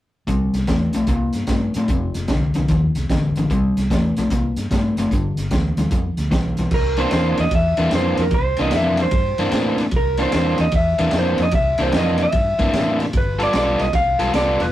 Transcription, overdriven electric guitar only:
0.28 0.66 C3 medium
0.28 0.66 G3 medium
0.68 0.92 C3 medium
0.68 0.92 A3 medium
0.95 1.07 C3 medium
0.95 1.08 A3 medium
1.08 1.46 C3 medium
1.08 1.47 A#3 medium
1.49 1.73 C3 medium
1.49 1.73 A3 medium
1.77 1.89 C3 medium
1.77 1.89 A3 medium
1.90 2.27 F2 medium
1.90 2.27 C3 medium
2.30 2.53 F2 medium
2.30 2.54 D3 medium
2.55 2.68 F2 medium
2.55 2.69 D3 medium
2.70 3.07 F2 medium
2.70 3.08 D#3 medium
3.11 3.34 F2 medium
3.11 3.35 D3 medium
3.37 3.50 F2 medium
3.37 3.50 D3 medium
3.51 3.88 C3 medium
3.51 3.88 G3 medium
3.91 4.14 C3 medium
3.91 4.14 A3 medium
4.18 4.30 C3 medium
4.18 4.30 A3 medium
4.31 4.69 C3 medium
4.31 4.69 A#3 medium
4.73 4.95 C3 medium
4.73 4.95 A3 medium
4.98 5.11 C3 medium
4.98 5.11 A3 medium
5.13 5.50 G2 medium
5.13 5.50 D3 medium
5.53 5.76 G2 medium
5.53 5.76 E3 medium
5.78 5.91 G2 medium
5.78 5.91 E3 medium
5.92 6.29 G2 medium
5.92 6.29 F3 medium
6.31 6.55 G2 medium
6.31 6.55 E3 medium
6.59 6.71 G2 medium
6.59 6.71 E3 medium
6.98 7.10 C3 medium
6.98 7.11 E3 medium
6.98 7.11 A#3 medium
6.98 7.12 D4 medium
7.11 7.42 C3 medium
7.11 7.42 E3 medium
7.11 7.43 A#3 medium
7.11 7.43 D4 medium
7.78 7.91 C3 medium
7.78 7.91 E3 medium
7.78 7.92 A#3 medium
7.78 7.92 D4 medium
7.92 8.23 C3 medium
7.92 8.23 E3 medium
7.92 8.23 A#3 medium
7.92 8.23 D4 medium
8.59 8.72 C3 medium
8.59 8.73 E3 medium
8.59 8.73 A#3 medium
8.59 8.73 D4 medium
8.73 9.03 C3 medium
8.73 9.04 E3 medium
8.73 9.04 A#3 medium
8.73 9.04 D4 medium
9.39 9.51 C3 medium
9.39 9.52 E3 medium
9.39 9.52 A#3 medium
9.39 9.52 D4 loud
9.53 9.83 C3 medium
9.53 9.83 E3 medium
9.53 9.83 A#3 medium
9.53 9.83 D4 medium
10.19 10.31 C3 medium
10.19 10.31 E3 medium
10.19 10.32 A#3 medium
10.19 10.33 D4 medium
10.32 10.63 C3 medium
10.32 10.63 E3 medium
10.32 10.63 A#3 medium
10.32 10.64 D4 medium
10.99 11.12 C3 medium
10.99 11.12 E3 medium
10.99 11.13 A#3 medium
10.99 11.13 D4 medium
11.13 11.43 C3 medium
11.13 11.44 E3 medium
11.13 11.44 A#3 medium
11.13 11.44 D4 medium
11.79 11.92 C3 medium
11.79 11.92 E3 medium
11.79 11.93 A#3 medium
11.79 11.93 D4 medium
11.94 12.24 C3 medium
11.94 12.24 E3 medium
11.94 12.24 A#3 medium
11.94 12.24 D4 medium
12.59 12.71 C3 medium
12.59 12.72 E3 medium
12.59 12.72 A#3 medium
12.59 12.73 D4 medium
12.73 13.03 C3 medium
12.73 13.04 E3 medium
12.73 13.04 A#3 medium
12.73 13.04 D4 medium
13.39 13.52 G3 medium
13.39 13.52 B3 medium
13.39 13.53 F4 medium
13.39 13.54 A4 medium
13.54 13.84 G3 medium
13.54 13.84 B3 medium
13.54 13.84 F4 medium
13.54 13.85 A4 medium
14.19 14.32 G3 medium
14.19 14.32 B3 medium
14.19 14.33 F4 medium
14.19 14.33 A4 medium
14.33 14.64 G3 medium
14.33 14.64 B3 medium
14.33 14.64 F4 medium
14.33 14.64 A4 medium

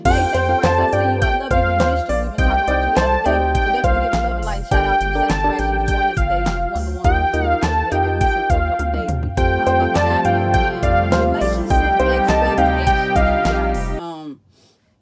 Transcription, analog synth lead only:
0.05 0.65 G5 loud
0.64 0.94 A5 loud
0.93 1.21 G5 loud
1.22 1.35 G5 loud
1.51 2.05 F5 medium
2.38 2.98 G5 loud
2.96 3.27 A5 loud
3.26 3.54 G5 loud
3.54 3.85 G5 loud
3.84 4.42 F5 medium
4.71 5.31 G5 loud
5.30 5.60 A5 loud
5.59 5.87 G5 loud
5.88 6.19 G5 loud
6.17 6.75 F5 medium
7.05 7.47 G5 loud
7.47 7.64 F5 loud
7.63 7.93 A5 loud
7.92 8.20 G5 loud
8.21 8.51 G5 loud
8.50 9.08 F5 medium
9.37 9.97 G5 loud
9.96 10.26 A5 loud
10.25 10.53 G5 loud
10.54 10.67 G5 loud
10.83 11.37 F5 medium
11.70 12.30 G5 loud
12.29 12.59 A5 loud
12.58 12.86 G5 loud
12.87 13.14 G5 loud
13.16 13.70 F5 medium

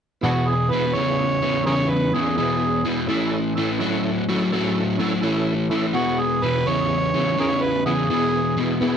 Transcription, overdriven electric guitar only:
0.23 0.67 E2 medium
0.23 0.67 B2 medium
0.72 0.93 E2 medium
0.72 0.93 B2 medium
0.95 1.38 E2 medium
0.95 1.38 C#3 medium
1.42 1.64 E2 medium
1.42 1.64 C#3 medium
1.67 2.10 E2 medium
1.67 2.10 C#3 medium
2.15 2.36 E2 medium
2.15 2.36 C#3 medium
2.38 2.81 E2 medium
2.38 2.81 B2 medium
2.85 3.06 E2 medium
2.85 3.07 B2 medium
3.09 3.52 A2 medium
3.09 3.53 E3 medium
3.57 3.78 A2 medium
3.57 3.79 E3 medium
3.80 4.24 A2 medium
3.80 4.24 F#3 medium
4.29 4.50 A2 medium
4.29 4.50 F#3 medium
4.52 4.96 A2 medium
4.52 4.96 F#3 medium
5.00 5.21 A2 medium
5.00 5.21 F#3 medium
5.23 5.67 A2 medium
5.23 5.67 E3 medium
5.71 5.93 A2 medium
5.71 5.93 E3 medium
5.94 6.38 E2 medium
5.94 6.38 B2 medium
6.43 6.64 E2 medium
6.43 6.64 B2 medium
6.66 7.10 E2 medium
6.66 7.10 C#3 medium
7.14 7.36 E2 medium
7.14 7.36 C#3 medium
7.38 7.81 E2 medium
7.38 7.82 C#3 medium
7.86 8.07 E2 medium
7.86 8.08 C#3 medium
8.10 8.53 E2 medium
8.10 8.53 B2 medium
8.57 8.79 E2 medium
8.57 8.79 B2 medium
8.81 8.96 E2 medium
8.81 8.96 B2 medium

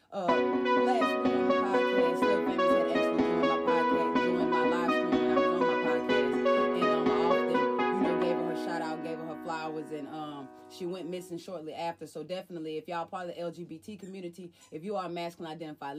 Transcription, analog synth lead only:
0.28 0.38 B4 loud
0.65 0.84 B4 medium
1.01 1.11 D#5 medium
1.49 1.59 C#5 medium
1.74 2.08 B4 medium
2.22 2.32 B4 loud
2.58 2.77 C#5 medium
2.95 3.04 D#5 medium
3.43 3.52 C#5 medium
3.67 4.01 B4 medium
4.15 4.25 B4 loud
4.52 4.71 B4 medium
4.88 4.98 D#5 medium
5.36 5.46 C#5 medium
5.61 5.95 B4 medium
6.09 6.18 B4 loud
6.45 6.64 C#5 medium
6.82 6.91 D#5 medium
7.30 7.40 C#5 medium
7.54 7.64 B4 medium
7.78 7.88 G#4 medium

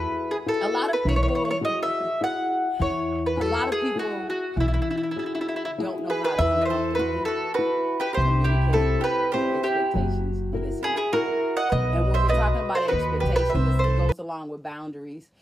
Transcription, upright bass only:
1.05 1.25 B1 medium
2.80 3.57 E2 medium
4.57 4.76 B1 medium
6.39 7.17 E2 medium
8.17 8.94 C2 medium
9.95 10.72 F#1 medium
11.72 12.50 B1 medium
12.92 13.20 D#2 medium
13.23 13.51 B1 medium
13.55 14.12 C2 medium

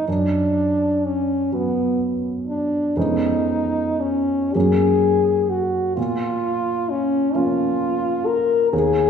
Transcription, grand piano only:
0.08 1.49 F#2 soft
1.52 2.92 F#3 soft
1.52 2.93 B3 soft
2.96 4.51 F2 soft
2.96 4.50 G#3 soft
2.96 4.51 B3 soft
2.96 4.51 C#4 soft
4.55 5.93 F#2 soft
4.55 5.93 F#3 soft
4.55 5.93 A#3 soft
4.55 5.94 C#4 soft
5.97 7.31 A#2 soft
7.35 8.69 F3 soft
7.35 8.70 A#3 soft
7.35 8.70 C#4 soft
8.73 9.10 D#2 soft

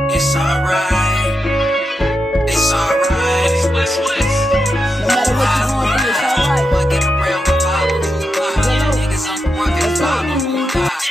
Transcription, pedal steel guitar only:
0.00 0.37 C#5 medium
0.36 0.71 F#5 medium
0.72 0.78 E5 medium
0.93 1.47 D#5 medium
1.46 1.87 C#5 medium
2.01 2.41 A4 medium
2.41 2.57 G#4 medium
2.55 2.90 D#5 medium
2.90 3.11 C#5 medium
3.10 3.66 B4 medium
3.66 4.07 A4 medium
4.20 4.64 C#5 medium
4.64 4.76 B4 medium
4.76 4.84 G#5 loud
5.09 5.29 F#5 loud
5.29 5.85 D#5 loud
5.85 6.19 G#5 loud
6.19 6.39 F#5 medium
6.40 6.95 B4 medium
6.96 7.29 D#5 medium
7.29 7.80 C#5 medium
7.80 7.99 B4 medium
8.58 9.68 D#4 medium
9.69 10.00 F4 medium
10.00 10.06 D#4 medium
10.23 10.63 C4 medium
10.77 10.89 F4 medium

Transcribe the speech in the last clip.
It's alright. It's alright. No matter what you're going through, it's all right. I get around my vibe Tupac. Yellow. Niggas on Ruckus, Let's go. vibe on Boondocks.